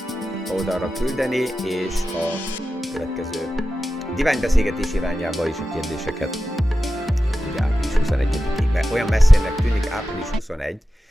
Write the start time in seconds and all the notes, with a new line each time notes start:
Already playing: G3 D4 A4 B4 D5 G5 B5
0.08 B3 E4, shaker
0.21 A3, shaker
0.33 G3
0.46 A3, shaker
0.58 G3, shaker
0.71 shaker
0.84 A3
0.96 shaker
1.08 A3 F4, shaker
1.22 shaker
1.46 shaker
1.58 G3, reverse cymbal, shaker
1.70 A4, shaker
1.83 A3
1.96 shaker
2.08 B3, shaker
2.21 A3, shaker
2.33 G3
2.46 A3, shaker
2.58 F3 A3 C4 G4 A4, riser
2.83 C4 C5, open hi-hat
2.96 cross-stick
3.08 C4
3.30 C4 A5, open hi-hat
3.58 A3, cross-stick
3.71 F5
3.83 C4, open hi-hat
4.08 C4 F4
4.21 C4, cross-stick
4.33 A3, open hi-hat
4.46 C4
4.58 A3
4.83 C4, cross-stick, open hi-hat
5.08 C4 D4
5.33 open hi-hat
5.46 cross-stick
5.58 A3
5.71 F5
5.83 C4, open hi-hat
6.08 F4, cross-stick
6.21 C4
6.33 A3, open hi-hat
6.46 C4
6.58 D3 F3 A3 D4 F4 E5, kick
6.71 cross-stick
6.83 D4, open hi-hat
7.08 D4, kick
7.33 E4, cross-stick, open hi-hat
7.58 A3, kick
7.71 F5
7.83 D4, open hi-hat
7.96 cross-stick
8.08 F4 G4, kick
8.21 D4
8.33 A3, open hi-hat
8.46 D4
8.58 A3, kick, cross-stick, noise sweep
8.83 D4, open hi-hat
9.08 D4 A4, kick
9.21 cross-stick
9.33 open hi-hat
9.58 A3, kick
9.71 F5
9.83 D4, cross-stick, open hi-hat
10.08 F4
10.21 D4
10.34 A3